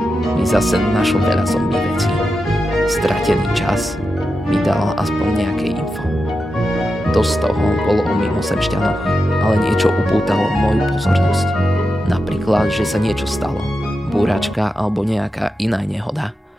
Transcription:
Already playing: D#2
0.00 D#2 A#3 F#4
0.11 B3 B4
0.22 A#4 D#5 F#5
0.35 C#4 C#5 C#6
0.48 A#1 D#4 D#5 D#6
0.73 F4 A#4 D#5 F5 F#5 F6
0.97 F#1 D#4 D#5 D#6
1.21 D#4 A#4 D#5 F#5 D#6
1.47 F#1 A#3 A#4 A#5
1.72 D#4 A#4 D#5 F#5 D#6
1.96 G#1 F4 F5 F6
2.21 B3 D#4 B4 D#5 F5
2.45 G#1 G#4 G#5 G#6
2.69 B3 D#4 A#4 B4 D#5 F5 A#5 A#6
2.94 G#1 G#4 G#5 G#6
3.19 A#3 D4 A#4 D5 F5
3.45 G#1 F4 F5 F6
3.71 A#3 D4 A#4 D5 F5
3.96 F#1
4.21 A#3 D#4 A#4 D#5 F#5
4.46 A#1 D4 D5 D6
4.72 A#3 G#4 A#4 F5 G#5 A#5
4.86 D4 D5 D6
4.99 D#2 D#4 D#5 D#6
5.24 A#3 F#4 A#4 D#5 F#5
5.51 A#1 A#3
5.77 G#3 A#4 D#5 F#5
6.04 D#2
6.28 D#4 A#4 F#5
6.54 A#1 A#2 A#4 C#5 C#6
6.78 D#4 A#4 F#5
7.04 D#2 B4 D#5 D#6
7.29 D#4 G#4 B5
7.41 G#4 B4 B5
7.54 D#2 D#4 G#4 G#5
7.79 D#4 G#4 B5
8.05 D#2 F#4 A#4 A#5
8.17 G#4 B4
8.30 D#4 F#4 A#5
8.43 A#4 C#5 C#6
8.55 A#1 A#2 A#4 D#5 D#6
8.80 D#4 F#4 C#5 F5 A#5 F6
9.04 F#1 F#2 A#4 D#5 D#6
9.29 D#4 A#4 B4 D#5 A#5 D#6
9.54 F#1 F#2 F#4 A#4 A#5
9.80 D#4 A#4 A#5
10.05 F#1 F#2 A#4 C#5 C#6
10.30 C#4 A#4 F#5 A#5 A#6
10.54 C#2 F5 G#5 G#6
10.79 C#4 A#4 D#5 F#5 A#5 F#6
11.03 F#1 F#2 C#5 F5 F6
11.29 G#3 G#4 B5
11.54 F#1 F#2 B4 D#5 D#6
11.79 G#3 G#4 B5
12.04 F1 F2
12.29 G#3 G#4 C#6
12.54 D#2 A#4 C#5 C#6
12.80 B3 F#4 B5
12.92 G#4 B4 B5
13.05 C#2 C#4 G#4 G#5
13.32 G#3 F#4 C#6
13.58 C#2 C#6
13.83 G#3 F4 D#6
14.09 F#1 F#2 A#3 F#4
14.34 G#3 F#4 A#4 C#5

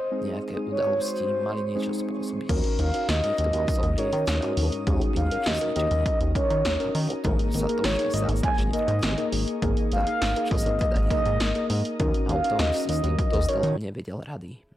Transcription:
Already playing: C5
0.12 G#3 C4 D#4 G#4
0.56 G#3 C4 D#4 G#4
0.71 C#5
0.86 G#3 C4 D#4 F#4
1.01 C5
1.75 G#3 C4 D#4 G#4
2.49 D#2 C#4 D#4 F#4 A#4, kick, closed hi-hat, crash
2.64 closed hi-hat
2.79 D#2 F5, closed hi-hat
2.94 C#4 D#4 F#4 A#4, closed hi-hat
3.09 D#2 D#5, snare, closed hi-hat
3.24 C#4 D#4 F#4 A#4, closed hi-hat
3.38 D#2 D#5, closed hi-hat
3.53 D#2, closed hi-hat
3.68 D#5, kick, closed hi-hat
3.83 D#2, closed hi-hat
3.98 C#4 D#4 F#4 A#4 C#5, closed hi-hat
4.13 D#3, closed hi-hat
4.27 D#2, snare, closed hi-hat
4.42 C#4 D#4 F#4 A#4, closed hi-hat
4.57 D#2, open hi-hat
4.72 closed hi-hat
4.87 D#2 C#4 D#4 F#4 G#4, kick, closed hi-hat
5.01 closed hi-hat
5.16 D#2 F5, closed hi-hat
5.31 C#4 D#4 F#4 A#4, closed hi-hat
5.46 D#2 D#5, snare, closed hi-hat
5.61 C#4 D#4 F#4 A#4, closed hi-hat
5.76 D#2 D#5, closed hi-hat
5.91 D#2, closed hi-hat
6.06 D#5, kick, closed hi-hat
6.21 D#2, closed hi-hat
6.35 C#4 D#4 F#4 A#4 C#5, kick, closed hi-hat
6.50 D#3, closed hi-hat
6.65 D#2, snare, closed hi-hat
6.80 C#4 D#4 F#4 A#4, closed hi-hat
6.95 D#3, open hi-hat
7.10 closed hi-hat
7.25 G#1 A#3 D#4 G#4 A#4, kick, closed hi-hat
7.39 closed hi-hat
7.54 G#1 A#4, closed hi-hat
7.69 A#3 D#4 G#4 A#4, closed hi-hat
7.84 G#1 C#5, snare, closed hi-hat
7.99 A#3 D#4 G#4 A#4, closed hi-hat
8.14 G#1 D#5, closed hi-hat
8.29 G#1, closed hi-hat
8.43 G#5, kick, closed hi-hat
8.58 G#1, closed hi-hat
8.73 A#3 D#4 G#4 A#4 D#5, closed hi-hat
8.88 G#2, closed hi-hat
9.03 G#1, snare, closed hi-hat
9.18 A#3 D#4 G#4 A#4, closed hi-hat
9.32 G#1, open hi-hat
9.48 closed hi-hat
9.62 G#1 A#3 D#4 G#4 A#4, kick, closed hi-hat
9.77 closed hi-hat
9.92 G#1 F5, closed hi-hat
10.07 A#3 D#4 G#4 A#4, closed hi-hat
10.22 G#1, snare, closed hi-hat
10.36 A#3 D#4 G#4 A#4, closed hi-hat
10.51 G#1 D#5, kick, open hi-hat
10.66 G#1, closed hi-hat
10.81 D#5, kick, closed hi-hat
10.96 G#1, closed hi-hat
11.11 A#3 D#4 G#4 A#4 D#5, kick, closed hi-hat
11.26 G#2, closed hi-hat
11.40 G#1, snare, closed hi-hat
11.55 A#3 D#4 G#4 A#4, closed hi-hat
11.70 G#2, open hi-hat
11.85 closed hi-hat
12.00 D#2 C#4 D#4 F#4 A#4, kick, closed hi-hat
12.14 closed hi-hat
12.29 D#2 F5, closed hi-hat
12.44 C#4 D#4 F#4 A#4, closed hi-hat
12.59 D#2 D#5, snare, closed hi-hat
12.74 C#4 D#4 F#4 A#4, closed hi-hat
12.89 D#2 D#5, closed hi-hat
13.04 D#2, closed hi-hat
13.19 D#5, kick, closed hi-hat
13.33 D#2, closed hi-hat
13.48 C#4 D#4 F#4 A#4 C#5, closed hi-hat
13.63 D#3, closed hi-hat

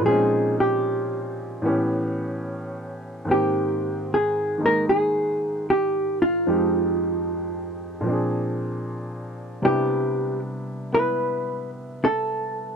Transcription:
0.00 A#2 F3 G#3
0.06 C4 C#4 G#4
0.11 D#4
0.60 G4
1.62 A2 E3 B3 C#4
1.67 G4
3.25 G#2 D#3 A#3 C4
3.31 G4 G5
4.14 G#4
4.58 D#3 G#3 A#3
4.62 D#4 A#4
4.89 G#4
5.70 G4
6.22 F4
6.47 F2 F3 G#3 D#4 G4
8.01 A#2 F3
8.06 C4 D4
8.12 G#4
9.62 C3 G3 B3 D4 E4 G4
10.92 B3 E4 B4
12.05 A4

